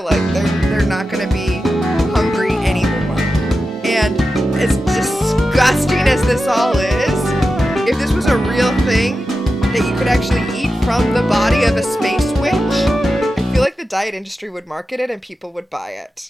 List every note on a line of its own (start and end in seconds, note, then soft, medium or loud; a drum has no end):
0.10 0.26 F#2 medium
0.10 0.31 E3 medium
0.10 0.54 F#3 loud
0.10 0.31 A3 medium
0.10 0.54 A3 medium
0.10 2.80 A3 medium
0.10 0.54 C#4 loud
0.10 0.31 C#4 medium
0.10 0.55 E4 medium
0.10 0.31 G#4 medium
0.10 0.55 G#4 loud
0.10 2.80 F#5 medium
0.10 2.80 G#5 medium
0.10 4.15 E6 medium
0.10 kick medium
0.10 cross-stick medium
0.10 crash medium
0.28 0.42 E2 medium
0.44 0.63 E2 medium
0.44 0.62 E3 medium
0.44 0.61 A3 medium
0.44 0.61 C#4 medium
0.44 0.60 G#4 medium
0.44 cross-stick medium
0.44 ride medium
0.61 0.91 C#2 medium
0.61 1.05 F#3 medium
0.61 1.05 A3 medium
0.61 0.77 A3 soft
0.61 0.78 C#4 medium
0.61 1.05 C#4 medium
0.61 1.06 E4 medium
0.61 0.78 G#4 medium
0.61 1.06 G#4 medium
0.61 kick medium
0.61 ride medium
0.78 muted clean electric guitar stroke soft
0.78 kick loud
0.78 cross-stick medium
0.78 ride medium
0.96 muted clean electric guitar stroke soft
1.12 1.56 F#3 medium
1.12 1.56 A3 medium
1.12 1.56 C#4 medium
1.12 1.56 E4 medium
1.12 1.56 B4 medium
1.12 muted clean electric guitar stroke soft
1.12 cross-stick medium
1.12 ride medium
1.30 muted clean electric guitar stroke soft
1.30 kick medium
1.30 ride medium
1.48 kick medium
1.48 ride medium
1.64 2.07 E2 medium
1.64 1.93 F#3 medium
1.64 1.93 A3 medium
1.64 1.93 C#4 medium
1.64 1.93 E4 medium
1.64 1.83 G#4 medium
1.64 1.93 G#4 medium
1.64 muted clean electric guitar stroke soft
1.64 cross-stick medium
1.81 1.98 E3 medium
1.81 1.97 A3 medium
1.81 1.97 C#4 medium
1.81 1.95 F#4 medium
1.81 1.97 G#4 medium
1.81 ride medium
1.94 2.41 F#3 medium
1.94 2.07 E4 medium
1.98 2.41 A3 medium
1.98 2.41 C#4 medium
1.98 2.41 E4 medium
1.98 2.42 A4 medium
1.98 kick medium
1.98 cross-stick medium
1.98 ride medium
2.05 2.15 G#4 medium
2.14 2.30 E2 medium
2.14 2.35 E3 medium
2.14 2.35 A3 medium
2.14 2.35 C#4 medium
2.14 2.36 G#4 medium
2.14 2.79 A4 medium
2.14 kick loud
2.14 ride medium
2.32 muted slap bass stroke soft
2.32 cross-stick medium
2.48 2.78 A#1 medium
2.48 2.58 B4 soft
2.48 muted clean electric guitar stroke soft
2.48 ride medium
2.66 muted clean electric guitar stroke soft
2.66 kick medium
2.66 ride medium
2.82 2.98 A1 medium
2.82 3.03 E3 medium
2.82 3.26 G3 medium
2.82 3.26 A3 medium
2.82 3.03 A3 medium
2.82 3.26 C4 medium
2.82 3.03 C4 medium
2.82 3.26 E4 medium
2.82 3.03 G4 medium
2.82 3.26 A4 loud
2.82 4.17 C5 medium
2.82 4.17 E5 medium
2.82 4.17 A5 medium
2.82 kick medium
2.82 cross-stick medium
2.82 ride medium
3.00 3.14 G1 medium
3.16 3.36 G1 loud
3.16 3.34 E3 medium
3.16 3.33 A3 medium
3.16 3.33 C4 loud
3.16 3.32 G4 medium
3.16 cross-stick medium
3.16 ride medium
3.33 3.63 E2 medium
3.33 3.76 G3 medium
3.33 3.77 A3 medium
3.33 3.49 A3 soft
3.33 3.49 C4 medium
3.33 3.77 C4 medium
3.33 3.77 E4 medium
3.33 3.49 G4 medium
3.33 3.77 A4 medium
3.33 kick medium
3.33 ride medium
3.50 muted clean electric guitar stroke soft
3.50 kick loud
3.50 cross-stick medium
3.50 ride medium
3.68 muted clean electric guitar stroke soft
3.83 4.18 G3 medium
3.83 4.18 A3 medium
3.83 4.18 C4 medium
3.83 4.19 E4 medium
3.83 4.19 F#4 medium
3.83 muted clean electric guitar stroke soft
3.83 cross-stick medium
3.83 ride medium
4.02 muted clean electric guitar stroke soft
4.02 kick medium
4.02 ride medium
4.17 4.33 D2 loud
4.17 4.36 D#3 medium
4.17 4.35 A3 medium
4.17 4.35 C4 medium
4.17 4.34 F#4 medium
4.17 5.53 D5 medium
4.17 8.22 F#5 medium
4.17 5.52 C6 medium
4.17 5.52 D#6 medium
4.17 kick medium
4.17 ride medium
4.35 4.78 C2 medium
4.35 4.64 F#3 loud
4.35 4.65 C4 medium
4.35 4.65 D4 medium
4.35 4.65 D#4 medium
4.35 4.65 A4 loud
4.35 muted clean electric guitar stroke medium
4.35 cross-stick medium
4.52 4.70 D#3 medium
4.52 4.69 A3 medium
4.52 4.69 C4 medium
4.52 4.69 F#4 medium
4.52 ride medium
4.70 5.13 F#3 medium
4.70 5.13 C4 medium
4.70 5.13 D4 medium
4.70 5.14 D#4 medium
4.70 5.14 A4 medium
4.70 muted clean electric guitar stroke soft
4.70 kick medium
4.70 cross-stick medium
4.70 ride medium
4.86 5.01 C2 medium
4.86 5.07 D#3 medium
4.86 5.07 A3 medium
4.86 5.07 C4 medium
4.86 5.06 F#4 medium
4.86 5.08 F#4 medium
4.86 kick loud
4.86 ride medium
5.04 5.24 G4 medium
5.04 muted slap bass stroke soft
5.04 cross-stick medium
5.20 5.49 G#1 medium
5.20 5.29 D#4 soft
5.20 5.30 F#4 soft
5.20 5.40 A4 medium
5.20 muted clean electric guitar stroke soft
5.20 ride medium
5.37 5.57 A#4 medium
5.37 muted clean electric guitar stroke soft
5.37 kick medium
5.37 ride medium
5.53 5.69 G1 medium
5.53 5.75 F#3 medium
5.53 5.97 G3 medium
5.53 5.98 B3 medium
5.53 5.75 B3 medium
5.53 5.98 D4 medium
5.53 5.75 D4 medium
5.53 5.98 F#4 medium
5.53 5.75 F#4 medium
5.53 8.23 B4 medium
5.53 5.73 B4 medium
5.53 5.98 B4 loud
5.53 8.23 D6 medium
5.53 kick medium
5.53 cross-stick medium
5.53 ride medium
5.71 5.86 F#1 medium
5.71 5.89 D4 medium
5.87 6.08 F#1 loud
5.87 6.06 F#3 medium
5.87 6.06 B3 medium
5.87 6.05 D4 medium
5.87 6.07 F#4 medium
5.87 6.05 F#4 medium
5.87 cross-stick medium
5.87 ride medium
6.05 6.35 D2 medium
6.05 6.48 G3 medium
6.05 6.49 B3 medium
6.05 6.22 B3 soft
6.05 6.49 D4 medium
6.05 6.22 D4 soft
6.05 6.22 F#4 medium
6.05 6.49 F#4 medium
6.05 6.24 A4 medium
6.05 6.49 B4 medium
6.05 kick medium
6.05 ride medium
6.23 6.40 B4 medium
6.23 muted clean electric guitar stroke soft
6.23 kick loud
6.23 cross-stick medium
6.23 ride medium
6.39 6.57 C#5 medium
6.39 muted clean electric guitar stroke soft
6.55 6.99 G3 medium
6.55 6.99 B3 medium
6.55 6.99 D4 medium
6.55 7.00 F#4 medium
6.55 7.00 D5 medium
6.55 6.74 E5 loud
6.55 muted clean electric guitar stroke soft
6.55 cross-stick medium
6.55 ride medium
6.72 6.92 C#5 medium
6.72 kick medium
6.72 ride medium
6.90 7.08 B4 medium
6.90 kick medium
6.90 ride medium
7.06 7.51 F#1 medium
7.06 7.36 G3 medium
7.06 7.36 B3 medium
7.06 7.36 D4 medium
7.06 7.37 F#4 medium
7.06 7.25 A4 medium
7.06 7.37 B4 loud
7.06 muted clean electric guitar stroke soft
7.06 cross-stick medium
7.23 7.42 F#3 medium
7.23 7.42 B3 medium
7.23 7.42 D4 medium
7.23 7.41 F#4 medium
7.23 7.42 G4 medium
7.23 ride medium
7.41 7.84 G3 medium
7.41 7.84 B3 medium
7.41 7.85 D4 medium
7.41 7.59 F#4 medium
7.41 7.85 F#4 medium
7.41 7.85 B4 medium
7.41 muted clean electric guitar stroke soft
7.41 kick medium
7.41 cross-stick medium
7.41 ride medium
7.57 7.73 F#1 medium
7.57 7.79 F#3 medium
7.57 7.80 B3 medium
7.57 7.80 D4 medium
7.57 7.75 E4 medium
7.57 7.80 F#4 medium
7.57 kick loud
7.57 ride medium
7.75 7.86 G4 medium
7.75 cross-stick medium
7.92 8.21 D2 medium
7.92 muted clean electric guitar stroke soft
7.92 ride medium
8.11 muted clean electric guitar stroke soft
8.11 kick medium
8.11 ride medium
8.24 8.41 C#2 medium
8.24 8.47 E3 medium
8.24 8.69 G3 loud
8.24 8.69 B3 loud
8.24 8.47 B3 medium
8.24 8.69 C#4 loud
8.24 8.47 C#4 medium
8.24 8.69 E4 loud
8.24 8.48 G4 medium
8.24 8.70 B4 loud
8.24 9.61 B4 medium
8.24 10.96 E5 medium
8.24 9.61 C#6 medium
8.24 kick medium
8.24 ride medium
8.28 cross-stick medium
8.44 8.58 B1 medium
8.60 8.80 B1 loud
8.60 8.78 E3 medium
8.60 8.78 B3 medium
8.60 8.77 C#4 medium
8.60 8.76 G4 medium
8.60 cross-stick medium
8.60 ride medium
8.76 9.07 G2 medium
8.76 9.20 G3 medium
8.76 9.20 B3 medium
8.76 8.93 B3 soft
8.76 9.20 C#4 medium
8.76 8.93 C#4 medium
8.76 9.21 E4 medium
8.76 8.93 G4 medium
8.76 9.21 A4 medium
8.76 kick medium
8.76 ride medium
8.94 muted clean electric guitar stroke soft
8.94 kick loud
8.94 cross-stick medium
8.94 ride medium
9.12 muted clean electric guitar stroke soft
9.27 9.62 G3 medium
9.27 9.62 B3 medium
9.27 9.62 C#4 medium
9.27 9.62 E4 medium
9.27 9.63 G4 medium
9.27 muted clean electric guitar stroke soft
9.27 cross-stick medium
9.27 ride medium
9.45 muted clean electric guitar stroke soft
9.45 kick medium
9.45 ride medium
9.61 9.78 C2 loud
9.61 9.79 F#3 medium
9.61 9.79 A#3 medium
9.61 9.78 E4 medium
9.61 9.78 G4 medium
9.61 10.97 A#4 medium
9.61 10.97 F#5 medium
9.61 10.97 C6 medium
9.61 kick medium
9.61 ride medium
9.77 10.22 A#1 medium
9.77 10.07 G3 loud
9.77 10.08 C4 medium
9.77 10.08 E4 medium
9.77 10.08 F#4 medium
9.77 10.08 A#4 loud
9.77 muted clean electric guitar stroke soft
9.77 cross-stick medium
9.96 10.14 F#3 medium
9.96 10.12 A#3 medium
9.96 10.12 E4 medium
9.96 10.12 G4 medium
9.96 ride medium
10.12 10.56 G3 medium
10.12 10.57 C4 medium
10.12 10.57 E4 medium
10.12 10.57 F#4 medium
10.12 10.57 A#4 medium
10.12 muted clean electric guitar stroke soft
10.12 kick medium
10.12 cross-stick medium
10.12 ride medium
10.29 10.46 A#1 medium
10.29 10.51 F#3 medium
10.29 10.51 A#3 medium
10.29 10.51 E4 medium
10.29 10.51 G4 medium
10.29 kick loud
10.29 ride medium
10.48 muted slap bass stroke soft
10.48 cross-stick medium
10.64 10.80 A1 medium
10.64 10.73 C5 soft
10.64 muted clean electric guitar stroke soft
10.64 ride medium
10.81 10.97 A#1 medium
10.81 muted clean electric guitar stroke soft
10.81 kick medium
10.81 ride medium
10.97 11.14 B1 medium
10.97 11.19 F#3 medium
10.97 11.41 A3 medium
10.97 11.42 C#4 medium
10.97 11.19 C#4 medium
10.97 11.42 D4 medium
10.97 11.20 D4 medium
10.97 11.42 F#4 medium
10.97 11.20 A4 medium
10.97 11.18 A4 medium
10.97 11.42 B4 loud
10.97 13.65 B4 medium
10.97 13.65 C#5 medium
10.97 13.65 A5 medium
10.97 13.65 C#6 medium
10.97 kick medium
10.97 cross-stick medium
10.97 ride medium
11.16 11.30 A1 medium
11.16 11.34 B4 medium
11.32 11.52 A1 medium
11.32 11.50 F#3 medium
11.32 11.49 C#4 medium
11.32 11.49 D4 medium
11.32 11.48 A4 medium
11.32 11.52 C#5 medium
11.32 cross-stick medium
11.32 ride medium
11.48 11.79 F#2 medium
11.48 11.92 A3 medium
11.48 11.92 C#4 medium
11.48 11.66 C#4 soft
11.48 11.93 D4 medium
11.48 11.66 D4 soft
11.48 11.93 F#4 medium
11.48 11.66 A4 medium
11.48 11.93 B4 medium
11.48 11.69 D5 medium
11.48 kick medium
11.48 ride medium
11.66 11.86 C#5 medium
11.66 muted clean electric guitar stroke soft
11.66 kick loud
11.66 cross-stick medium
11.66 ride medium
11.84 12.02 A4 medium
11.84 muted clean electric guitar stroke soft
11.99 12.44 A3 medium
11.99 12.44 C#4 medium
11.99 12.44 D4 medium
11.99 12.44 F#4 medium
11.99 12.21 F#4 medium
11.99 12.44 A4 medium
11.99 muted clean electric guitar stroke soft
11.99 cross-stick medium
11.99 ride medium
12.19 12.37 D4 medium
12.19 kick medium
12.19 ride medium
12.36 12.48 C#4 medium
12.36 kick medium
12.36 ride medium
12.47 12.60 F#4 medium
12.51 12.95 A1 medium
12.51 12.80 A3 medium
12.51 12.81 C#4 medium
12.51 12.81 D4 medium
12.51 12.81 F#4 medium
12.51 12.81 B4 medium
12.51 cross-stick medium
12.59 12.71 A4 medium
12.69 12.87 F#3 medium
12.69 12.86 C#4 medium
12.69 12.86 D4 medium
12.69 12.86 A4 medium
12.69 12.89 C#5 medium
12.69 ride medium
12.84 13.29 A3 medium
12.84 13.29 C#4 medium
12.84 13.29 D4 medium
12.84 13.29 F#4 medium
12.84 13.30 B4 medium
12.84 13.05 D5 loud
12.84 muted clean electric guitar stroke soft
12.84 kick medium
12.84 cross-stick medium
12.84 ride medium
13.03 13.18 A1 medium
13.03 13.24 F#3 medium
13.03 13.24 C#4 medium
13.03 13.25 D4 medium
13.03 13.25 A4 medium
13.03 13.21 C#5 medium
13.03 kick loud
13.03 ride medium
13.21 13.31 A4 medium
13.21 muted slap bass stroke soft
13.21 cross-stick medium
13.35 13.65 B1 medium
13.35 13.45 F#4 soft
13.35 13.46 B4 soft
13.35 muted clean electric guitar stroke soft
13.35 ride medium
13.55 muted clean electric guitar stroke soft
13.55 kick medium
13.55 ride medium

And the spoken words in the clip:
Like they're they're not gonna be hungry anymore. And as disgusting as this all is, if this was a real thing that you could actually eat from the body of a space witch, I feel like the diet industry would market it and people would buy it.